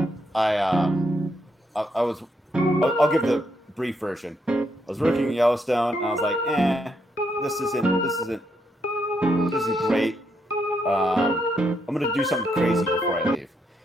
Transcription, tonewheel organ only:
2.58 F#4
2.83 A#4
5.93 F4
6.18 A#4
7.17 G#4
7.85 A#4
8.84 G#4
9.52 A4
10.51 G#4
11.19 A#4
12.04 A#4
12.19 C5
12.45 A4
12.86 A4 C5
13.02 F4
13.28 G#4

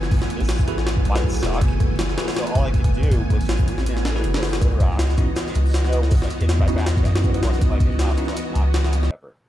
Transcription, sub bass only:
Already playing: F#1
0.41 A1
1.05 B1
1.43 E1
1.62 F#1
2.55 F#1
3.41 A1
4.24 F#1
4.62 C#2
5.55 C#2
6.41 E2
7.06 F#2
7.43 B1
7.62 C#2
8.55 C#2

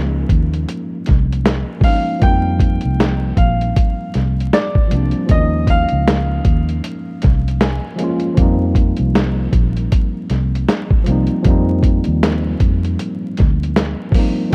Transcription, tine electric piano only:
Already playing: F3 G#3 A#3 C#4 D#4
1.80 F3 G#3
1.84 A#3 C#4 D#4
2.19 F3 G3 A#3
2.25 C4 D#4
4.88 F3 G3 A#3
4.94 C4 D4
5.26 F3 G#3
5.30 A#3 C#4 D4
5.41 D#4
7.61 G#5
7.96 F3 G#3 A#3
8.02 C#4 F4
8.34 F3 G3 A#3
8.40 C4 D#4
11.04 F3 G3 A#3
11.10 C4 D#4
11.42 F3 G3 A#3
11.48 C4 D#4
14.11 F3 G3
14.15 A#3 C4 D#4
14.50 F3

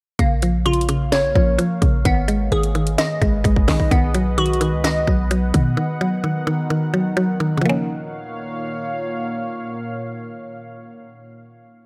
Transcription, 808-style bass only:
0.19 A#1
1.12 G#1
1.24 A#1
1.35 A#1
1.82 A#1
2.05 G#1
2.52 G#1
3.22 G#1
3.45 G#1
3.91 B1
4.73 C#2
5.08 B1
5.54 B2

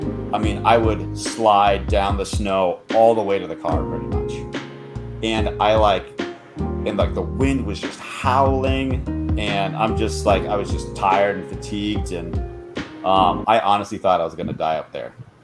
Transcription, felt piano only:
0.00 D#3 G#3 A#3
0.05 C4 G4
3.68 C#3 G#3
3.72 A#3 C4
3.77 F4
6.56 D#3 G3
6.60 A#3 C#4
6.65 F4
10.26 C#3 G#3
10.30 A#3 C4
10.35 F4
13.14 D#3 G#3
13.19 A#3 C4
13.23 G4

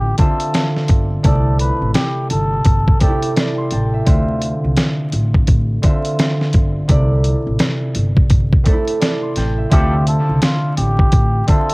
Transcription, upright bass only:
Already playing: A1
0.90 G1
1.25 C2
1.82 A1
2.31 G1
2.66 G1
3.72 A1
4.07 D2
4.64 C2
5.13 A1
5.48 A1
6.54 G1
6.89 C2
7.47 A1
7.96 G1
8.31 G1
9.37 A1
9.72 D2
10.29 C2
10.78 A1
11.13 A1

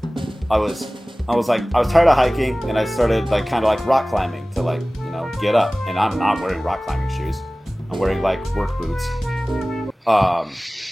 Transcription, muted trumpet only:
1.87 F4
2.10 G4
2.48 A#4
2.62 A4
3.02 G4
3.26 G4
3.40 F4
4.97 A4
5.21 A#4
5.37 C5
5.58 D5
5.73 C5
6.13 A#4
6.51 A4
8.07 G4
8.33 A4
8.46 A#4
8.69 C5
8.84 B4
9.23 A#4
9.48 A#4
9.61 A4
9.87 C5

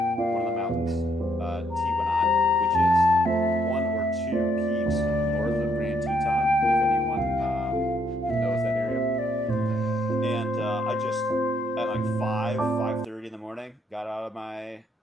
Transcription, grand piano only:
Already playing: A#2 A#3 F4 D5
0.18 A#3 F4 D5
0.69 E2
1.20 G3 G4 C5
2.23 G3 G4 C5
2.73 F2
3.26 A3 F4 C5
4.32 A3 F4 C5
4.86 D2
5.46 A#3 F4 A#4
6.62 A#3 F4 A#4
7.17 C2
7.72 C4 F4 A4
8.29 A#2
8.87 C4 G4 C5
9.48 A2
10.09 C4 F4 C5
11.30 C4 F4 C5
11.94 A2
12.58 C4 F4 C5 D5 A5 D6

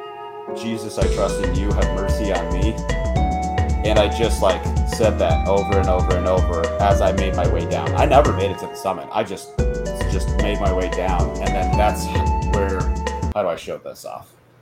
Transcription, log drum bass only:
1.02 G1
1.44 G1
1.82 G1
2.09 A1
2.51 G1
2.62 A1
2.89 F#1
3.04 B1
3.16 D2
3.58 D2
3.96 D2
4.23 C#2
4.65 D2
5.03 D#2
5.30 D#2
5.72 D#2
6.11 D#2
6.37 D#2
6.80 D2
6.91 D#2
7.18 A#1
7.33 D#2
7.44 F#2
7.87 F#2
8.25 F#2
9.59 G1
10.01 G1
10.39 G1
10.66 A1
11.08 G1
11.19 A1
11.46 F#1
11.62 B1
11.73 D2
12.15 D2
12.53 D2
12.80 C#2
13.23 D2

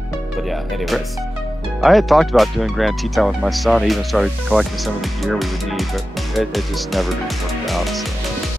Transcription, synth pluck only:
0.13 C#5
0.32 C#5
0.70 B4
0.88 D#5
1.17 F#5
1.36 D#5
1.64 G#5
1.83 G#5
2.21 F#5
2.40 A#5
2.69 C#6
2.87 B5
3.15 F#5
3.34 F#5
3.72 E5
3.91 D#5
4.19 C#5
4.38 B4
4.66 D#5
4.85 D#5
5.23 C#5
5.42 E5
5.70 G#5
5.89 F#5
6.17 C#5
6.36 C#5
6.74 B4
6.92 D#5
7.21 F#5
7.40 D#5
7.68 D#5
7.87 D#5
8.24 C#5
8.43 D#5

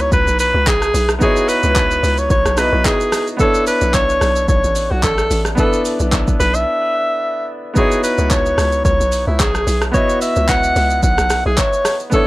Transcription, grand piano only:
Already playing: B3 D#4 E4 F#4 C#5
1.19 B3 D#4 E4
1.23 F#4 C#5
2.56 B3 D#4 E4 F#4 D#5
3.37 B3 D4 E4
3.41 A4 C#5
5.55 B3 D4 E4
5.59 A4 B4
7.74 B3 D#4 E4
7.78 F#4 C#5
9.91 B3 E4 D#5
9.96 F#4 E5
12.10 B3 D4 E4
12.14 A4 C#5

